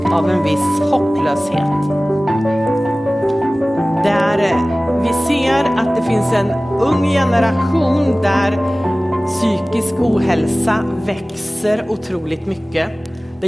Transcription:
0.05 2.26 G2 medium
0.05 0.35 B5 medium
0.23 0.53 D5 soft
0.43 1.02 D4 soft
0.43 0.61 C#5 soft
0.61 0.91 B5 soft
0.80 1.10 D5 medium
0.99 1.28 G4 soft
1.18 1.77 D4 soft
1.18 1.47 B5 soft
1.35 1.65 D5 soft
1.53 2.14 D3 soft
1.53 1.84 G5 soft
1.71 2.02 B5 soft
1.90 2.21 D5 soft
2.09 2.28 G4 soft
2.27 4.44 A2 medium
2.27 2.58 A5 medium
2.45 2.76 C#5 soft
2.66 3.26 C#4 soft
2.66 2.85 B4 soft
2.85 3.15 A5 soft
3.06 3.34 C#5 soft
3.22 3.51 G4 soft
3.42 3.99 C#4 soft
3.42 3.70 A5 soft
3.61 3.88 C#5 soft
3.77 4.34 E3 soft
3.77 4.05 G5 medium
3.97 4.24 A5 medium
4.15 4.42 C#5 soft
4.33 4.50 G4 soft
4.52 6.88 E2 medium
4.52 4.80 B5 medium
4.70 4.99 E5 soft
4.87 5.48 B3 soft
4.87 5.05 D5 soft
5.07 5.37 B5 soft
5.26 5.56 E5 soft
5.47 5.77 G4 soft
5.64 6.30 B3 soft
5.64 5.96 B5 medium
5.86 6.18 E5 soft
6.06 6.74 B2 soft
6.06 6.39 G5 soft
6.28 6.61 B5 soft
6.50 6.83 E5 soft
6.70 6.91 G4 soft
6.91 9.94 F#2 medium
6.91 7.26 C6 medium
7.15 7.50 D5 soft
7.37 8.12 C4 soft
7.37 7.59 C5 soft
7.58 7.96 C6 soft
7.81 8.20 D5 soft
8.07 8.47 A4 soft
8.33 9.17 C4 soft
8.33 8.74 C6 soft
8.57 9.00 D5 soft
8.84 9.75 F#3 soft
8.84 9.28 A5 soft
9.12 9.58 C6 soft
9.41 9.87 D5 soft
9.71 9.99 A4 soft
9.98 13.06 E2 soft
10.03 13.11 B2 soft
10.07 13.15 G3 soft
10.12 13.20 B3 soft
10.12 13.24 E4 soft
10.21 13.28 G4 soft

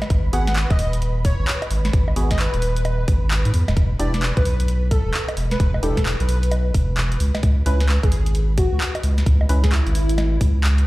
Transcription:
0.00 10.86 B4 medium
0.00 10.86 B5 medium
0.00 snare medium
0.00 closed hi-hat soft
0.00 high bongo medium
0.10 0.30 G#1 loud
0.10 kick loud
0.10 closed hi-hat medium
0.33 0.66 G#1 medium
0.33 0.47 B3 medium
0.33 0.47 F#4 medium
0.33 0.47 G#4 medium
0.33 0.42 F#5 medium
0.33 open hi-hat loud
0.47 0.53 F#5 medium
0.47 snare medium
0.47 closed hi-hat medium
0.56 clap loud
0.70 1.35 D#1 medium
0.70 0.76 D#5 medium
0.70 kick loud
0.70 closed hi-hat soft
0.79 0.88 D#5 medium
0.79 open hi-hat medium
0.93 closed hi-hat medium
1.02 closed hi-hat medium
1.25 1.34 C#5 medium
1.25 kick loud
1.25 open hi-hat loud
1.39 1.46 G#1 loud
1.39 1.45 C#5 medium
1.48 clap loud
1.62 closed hi-hat soft
1.62 high bongo medium
1.71 1.90 G#1 medium
1.71 open hi-hat medium
1.85 snare medium
1.85 closed hi-hat soft
1.93 2.13 G#1 loud
1.93 kick loud
1.93 closed hi-hat medium
2.08 high bongo medium
2.16 2.49 G#1 medium
2.16 2.30 B3 medium
2.16 2.30 F#4 medium
2.16 2.30 G#4 medium
2.16 open hi-hat loud
2.31 2.38 D#5 medium
2.31 kick medium
2.31 snare medium
2.31 closed hi-hat medium
2.39 3.05 B4 loud
2.39 clap loud
2.54 3.05 D#1 medium
2.54 closed hi-hat soft
2.62 open hi-hat medium
2.77 closed hi-hat medium
2.85 closed hi-hat medium
2.85 high bongo medium
3.08 3.45 G#1 loud
3.08 kick loud
3.08 open hi-hat loud
3.31 clap loud
3.45 3.52 G#2 medium
3.45 closed hi-hat soft
3.54 3.65 E2 loud
3.54 open hi-hat medium
3.68 3.75 D1 medium
3.68 snare medium
3.68 closed hi-hat soft
3.68 high bongo medium
3.77 3.96 E1 loud
3.77 kick loud
3.77 closed hi-hat medium
3.99 4.32 E1 medium
3.99 4.13 D4 medium
3.99 4.13 E4 medium
3.99 4.13 G4 medium
3.99 4.09 D5 medium
3.99 open hi-hat loud
4.14 4.19 D5 medium
4.14 snare medium
4.14 closed hi-hat medium
4.23 clap loud
4.37 5.01 B1 medium
4.37 4.42 B4 medium
4.37 kick loud
4.37 closed hi-hat soft
4.45 4.55 B4 medium
4.45 open hi-hat medium
4.60 closed hi-hat medium
4.68 closed hi-hat medium
4.91 5.00 A4 medium
4.91 kick loud
4.91 open hi-hat loud
5.06 5.12 E1 loud
5.06 5.11 A4 medium
5.14 clap loud
5.28 closed hi-hat soft
5.28 high bongo medium
5.37 5.57 E1 medium
5.37 open hi-hat medium
5.51 5.57 B4 medium
5.51 snare soft
5.51 closed hi-hat soft
5.60 5.80 E1 loud
5.60 5.69 B4 medium
5.60 kick loud
5.60 closed hi-hat medium
5.74 high bongo medium
5.83 6.16 E1 medium
5.83 5.96 D4 medium
5.83 5.97 E4 medium
5.83 5.96 G4 medium
5.83 6.01 A4 medium
5.83 open hi-hat loud
5.97 kick medium
5.97 snare medium
5.97 closed hi-hat medium
6.06 clap loud
6.20 6.72 B1 medium
6.20 6.51 B4 medium
6.20 closed hi-hat soft
6.29 open hi-hat medium
6.43 closed hi-hat medium
6.52 closed hi-hat medium
6.52 high bongo medium
6.74 7.18 E1 loud
6.74 kick medium
6.74 open hi-hat loud
6.97 clap loud
7.12 closed hi-hat medium
7.20 7.32 C#2 medium
7.20 open hi-hat medium
7.35 snare medium
7.35 closed hi-hat soft
7.35 high bongo medium
7.43 7.63 C#2 loud
7.43 kick loud
7.43 closed hi-hat medium
7.66 7.99 C#2 medium
7.66 7.80 C#4 medium
7.66 7.80 E4 medium
7.66 7.80 B4 medium
7.66 7.75 B4 medium
7.66 open hi-hat loud
7.80 7.86 B4 medium
7.80 snare medium
7.80 closed hi-hat medium
7.89 clap loud
8.03 8.68 G#1 medium
8.03 8.09 G#4 medium
8.03 kick loud
8.03 closed hi-hat soft
8.12 8.21 G#4 medium
8.12 open hi-hat medium
8.26 closed hi-hat medium
8.35 closed hi-hat medium
8.58 8.67 F#4 medium
8.58 kick medium
8.58 open hi-hat loud
8.72 8.79 C#2 loud
8.72 8.78 F#4 medium
8.81 clap loud
8.95 closed hi-hat medium
8.95 high bongo medium
9.03 9.23 C#2 medium
9.03 open hi-hat medium
9.18 snare soft
9.18 closed hi-hat soft
9.26 9.46 C#2 medium
9.26 kick loud
9.26 closed hi-hat medium
9.41 high bongo medium
9.49 9.82 C#2 medium
9.49 9.63 C#4 medium
9.49 9.63 E4 medium
9.49 9.63 B4 medium
9.49 open hi-hat loud
9.64 9.70 G#4 medium
9.64 kick medium
9.64 snare medium
9.64 closed hi-hat medium
9.72 10.37 E4 loud
9.72 clap loud
9.87 10.38 G#1 medium
9.87 closed hi-hat soft
9.95 open hi-hat loud
10.09 closed hi-hat medium
10.18 snare medium
10.18 closed hi-hat medium
10.18 high bongo medium
10.41 10.84 C#2 loud
10.41 kick medium
10.41 open hi-hat loud
10.64 clap loud
10.78 closed hi-hat medium

